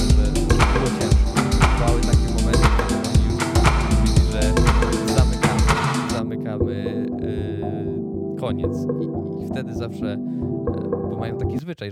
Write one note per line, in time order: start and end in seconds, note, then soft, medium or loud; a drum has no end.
0.00 2.09 D3 medium
0.00 6.16 G3 medium
0.00 2.09 B3 medium
0.00 4.13 G4 medium
0.00 djembe tone medium
0.10 0.46 E1 loud
0.10 0.24 E3 medium
0.10 2.11 D4 medium
0.10 kick loud
0.10 closed hi-hat medium
0.10 tambourine medium
0.10 low conga medium
0.25 0.34 D3 medium
0.25 closed hi-hat soft
0.25 tambourine soft
0.35 0.50 E4 medium
0.35 open hi-hat medium
0.35 djembe tone medium
0.50 0.78 D1 medium
0.50 0.56 A3 medium
0.50 cross-stick medium
0.50 closed hi-hat soft
0.50 mid tom medium
0.50 tambourine medium
0.50 djembe bass medium
0.60 0.69 E3 medium
0.60 kick medium
0.60 clap loud
0.60 closed hi-hat medium
0.60 tambourine medium
0.60 djembe tone medium
0.60 high conga medium
0.75 0.84 E1 medium
0.75 cross-stick medium
0.75 tambourine soft
0.86 1.01 A3 medium
0.86 open hi-hat medium
0.86 high conga medium
1.01 closed hi-hat soft
1.01 tambourine medium
1.01 djembe slap medium
1.01 djembe tone medium
1.11 1.24 E1 medium
1.11 kick loud
1.11 closed hi-hat medium
1.11 tambourine medium
1.11 high conga medium
1.26 tambourine soft
1.26 djembe tone medium
1.36 1.51 B3 medium
1.36 clap medium
1.36 open hi-hat medium
1.36 mid tom medium
1.36 djembe slap medium
1.36 high conga loud
1.52 1.85 E1 medium
1.52 closed hi-hat soft
1.52 tambourine medium
1.62 1.77 E3 medium
1.62 kick loud
1.62 clap loud
1.62 closed hi-hat medium
1.62 tambourine medium
1.62 djembe tone medium
1.62 low conga medium
1.77 1.87 D3 medium
1.77 closed hi-hat soft
1.77 mid tom medium
1.77 tambourine soft
1.88 2.09 E1 medium
1.88 2.02 E4 medium
1.88 open hi-hat medium
1.88 djembe tone medium
2.03 2.08 A3 medium
2.03 closed hi-hat soft
2.03 tambourine medium
2.03 high conga medium
2.13 2.49 A1 medium
2.13 6.16 C3 medium
2.13 2.21 E3 medium
2.13 6.16 A3 medium
2.13 6.16 E4 medium
2.13 kick loud
2.13 closed hi-hat medium
2.13 tambourine medium
2.28 closed hi-hat soft
2.28 tambourine soft
2.28 djembe tone medium
2.38 2.53 A3 medium
2.38 open hi-hat medium
2.53 2.81 G1 loud
2.53 cross-stick medium
2.53 closed hi-hat soft
2.53 mid tom medium
2.53 tambourine medium
2.53 djembe tone medium
2.53 djembe bass medium
2.64 kick loud
2.64 clap loud
2.64 closed hi-hat medium
2.64 tambourine medium
2.64 high conga loud
2.79 2.88 A1 medium
2.79 cross-stick medium
2.79 tambourine soft
2.79 djembe slap medium
2.89 3.03 B3 medium
2.89 open hi-hat medium
2.89 high conga medium
2.89 djembe tone medium
3.04 closed hi-hat soft
3.04 tambourine medium
3.04 djembe slap medium
3.15 3.27 A1 medium
3.15 3.29 E3 medium
3.15 kick loud
3.15 closed hi-hat medium
3.15 tambourine medium
3.15 high conga medium
3.15 djembe tone medium
3.30 3.39 D3 medium
3.30 tambourine soft
3.30 djembe bass medium
3.40 3.55 E4 medium
3.40 clap medium
3.40 open hi-hat medium
3.55 3.88 A1 medium
3.55 3.61 A3 medium
3.55 closed hi-hat soft
3.55 tambourine medium
3.55 djembe slap loud
3.55 djembe tone medium
3.66 3.74 E3 medium
3.66 kick medium
3.66 clap loud
3.66 closed hi-hat medium
3.66 mid tom medium
3.66 tambourine medium
3.80 closed hi-hat soft
3.80 tambourine soft
3.80 djembe tone medium
3.91 4.13 A1 medium
3.91 4.05 A3 medium
3.91 open hi-hat medium
3.91 mid tom medium
3.91 high conga medium
4.06 closed hi-hat soft
4.06 tambourine medium
4.16 4.53 A1 loud
4.16 6.18 A4 medium
4.16 kick loud
4.16 closed hi-hat medium
4.16 tambourine medium
4.16 djembe tone medium
4.16 low conga medium
4.32 closed hi-hat soft
4.32 tambourine soft
4.42 4.56 B3 medium
4.42 open hi-hat medium
4.42 djembe tone medium
4.57 4.84 G1 medium
4.57 cross-stick medium
4.57 closed hi-hat soft
4.57 mid tom medium
4.57 tambourine medium
4.57 djembe bass loud
4.57 low conga medium
4.67 4.82 E3 medium
4.67 kick loud
4.67 clap loud
4.67 closed hi-hat medium
4.67 tambourine medium
4.67 high conga loud
4.82 4.91 A1 medium
4.82 4.92 D3 medium
4.82 cross-stick medium
4.82 closed hi-hat soft
4.82 tambourine soft
4.82 djembe tone medium
4.92 5.07 E4 medium
4.92 open hi-hat medium
4.92 high conga medium
5.08 5.14 A3 medium
5.08 closed hi-hat soft
5.08 tambourine medium
5.08 djembe slap medium
5.08 djembe tone medium
5.18 5.31 A1 medium
5.18 5.26 E3 medium
5.18 kick loud
5.18 closed hi-hat medium
5.18 tambourine medium
5.18 high conga medium
5.33 closed hi-hat soft
5.33 tambourine soft
5.43 5.58 A3 medium
5.43 cross-stick medium
5.43 clap medium
5.43 open hi-hat medium
5.43 mid tom medium
5.43 djembe slap medium
5.43 djembe tone medium
5.43 high conga medium
5.43 low conga medium
5.59 5.69 A1 medium
5.59 closed hi-hat soft
5.59 tambourine medium
5.69 clap loud
5.69 closed hi-hat medium
5.69 tambourine medium
5.69 djembe tone medium
5.69 low conga loud
5.84 closed hi-hat soft
5.84 mid tom medium
5.84 tambourine soft
5.94 6.08 B3 medium
5.94 open hi-hat medium
6.09 closed hi-hat soft
6.09 tambourine medium
6.09 high conga medium
6.09 djembe tone medium
6.20 10.23 D3 medium
6.20 6.28 E3 medium
6.20 11.59 G3 medium
6.20 10.23 B3 medium
6.20 10.23 E4 medium
6.20 10.23 G4 medium
6.20 djembe tone medium
6.45 6.60 A3 medium
6.60 cross-stick medium
6.60 djembe tone medium
6.60 djembe bass medium
6.86 cross-stick medium
6.86 djembe slap medium
6.86 djembe tone medium
6.96 7.10 B3 medium
7.12 djembe slap medium
7.22 7.36 E3 medium
7.22 djembe tone medium
7.37 7.46 D3 medium
7.37 djembe bass medium
7.47 7.62 E4 medium
7.47 djembe tone medium
7.62 7.68 A3 medium
7.62 djembe slap loud
7.73 7.81 E3 medium
7.87 djembe tone medium
7.98 8.12 A3 medium
8.14 djembe tone medium
8.49 8.62 B3 medium
8.49 djembe tone medium
8.64 cross-stick medium
8.64 djembe bass medium
8.74 8.89 E3 medium
8.74 djembe tone medium
8.89 8.99 D3 medium
8.89 cross-stick medium
9.00 9.14 E4 medium
9.14 9.20 A3 medium
9.14 djembe slap medium
9.14 djembe tone medium
9.25 9.33 E3 medium
9.40 djembe tone medium
9.51 9.65 A3 medium
9.51 djembe slap medium
9.76 djembe tone medium
10.01 10.15 B3 medium
10.01 djembe tone medium
10.26 11.59 C3 medium
10.26 10.41 E3 medium
10.26 11.59 A3 medium
10.26 11.59 E4 medium
10.26 11.59 G4 medium
10.42 10.51 D3 medium
10.42 djembe tone medium
10.52 10.67 E4 medium
10.67 10.73 A3 medium
10.67 cross-stick medium
10.67 djembe tone medium
10.67 djembe bass medium
10.78 10.86 E3 medium
10.93 cross-stick medium
10.93 djembe slap medium
11.03 11.17 A3 medium
11.03 djembe tone medium
11.18 djembe slap medium
11.28 djembe tone medium
11.43 djembe bass medium
11.54 11.59 B3 medium